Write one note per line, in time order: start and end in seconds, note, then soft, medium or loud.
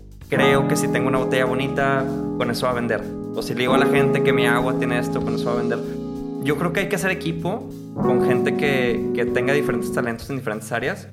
0.34 3.65 A2 medium
0.34 3.66 E3 medium
0.34 3.67 G#3 medium
0.39 3.68 B3 medium
0.39 3.68 D4 medium
0.39 3.69 G#4 medium
3.67 7.46 E3 medium
3.67 7.47 A3 medium
3.72 7.48 B3 medium
3.72 7.49 C#4 medium
3.76 3.80 G4 medium
3.82 7.54 G#4 medium
7.96 10.05 A2 medium
7.96 10.05 D3 medium
7.96 10.05 G3 medium
8.01 10.05 A3 medium
8.01 10.05 B3 medium
8.01 10.05 F#4 medium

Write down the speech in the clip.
creo que si tengo una botella bonita, con eso va a vender. O si le digo a la gente que mi agua tiene esto, con eso va a vender. Yo creo que hay que hacer equipo con gente que, que tenga diferentes talentos en diferentes áreas.